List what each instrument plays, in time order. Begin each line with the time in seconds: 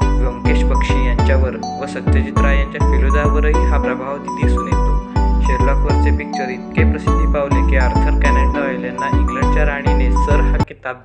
0.01 808-style bass G1, analog synth pad G3 B3 D4, synth pluck B3 D4 G4 B4, synth bell B5
0.45 808-style bass A1, synth pluck B3 D4 G4 B4, synth bell A5
0.75 synth bell B5
0.89 808-style bass G1, synth pluck B3 D4 G4 B4, synth bell B5
1.18 808-style bass D2, analog synth pad F#3 A3 D4, synth pluck A3 D4 F#4 A4, synth bell A5
1.63 synth bell F#5
2.07 808-style bass D2, synth pluck A3 D4 F#4 A4
2.36 808-style bass A1, analog synth pad E3 C#4, synth pluck A3 C#4 E4 A4, synth bell C#6
2.80 808-style bass B1, synth pluck A3 C#4 E4 A4, synth bell B5
3.10 synth bell C#6
3.25 808-style bass A1, synth pluck A3 C#4 E4 A4, synth bell C#6
3.54 808-style bass B1, analog synth pad F#3 B3 D4, synth pluck B3 D4 F#4 B4, synth bell B5
3.83 synth pluck B3 D4 F#4 B4
4.28 synth bell B5
4.42 808-style bass B1, synth pluck B3 D4 F#4 B4
4.57 synth bell D6
4.72 808-style bass G1, analog synth pad G3, synth pluck B3 D4 G4 B4, synth bell B5
5.16 808-style bass A1, synth pluck B3 D4 G4 B4, synth bell A5
5.45 synth bell B5
5.60 808-style bass G1, synth pluck B3 D4 G4 B4, synth bell B5
5.89 808-style bass D2, analog synth pad F#3 A3, synth pluck A3 D4 F#4 A4, synth bell A5
6.33 synth bell F#5
6.77 808-style bass D2, synth pluck A3 D4 F#4 A4
7.07 808-style bass A1, analog synth pad E3 C#4, synth pluck A3 C#4 E4 A4, synth bell C#6
7.51 808-style bass B1, synth pluck A3 C#4 E4 A4, synth bell B5
7.80 synth bell A5
7.95 808-style bass A1, synth pluck A3 C#4 E4 A4, synth bell A5
8.25 808-style bass B1, analog synth pad F#3 B3 D4, synth pluck B3 D4 F#4 B4, synth bell B5
8.54 synth pluck B3 D4 F#4 B4
8.98 synth bell B5
9.12 808-style bass B1, synth pluck B3 D4 F#4 B4
9.28 synth bell D6
9.42 808-style bass G1, analog synth pad G3 B3 D4, synth pluck B3 D4 G4 B4, synth bell B5
9.86 808-style bass A1, synth pluck B3 D4 G4 B4, synth bell A5
10.16 synth bell B5
10.30 808-style bass G1, synth pluck B3 D4 G4 B4, synth bell B5
10.59 808-style bass D2, analog synth pad F#3 A3, synth pluck A3 D4 F#4 A4, synth bell A5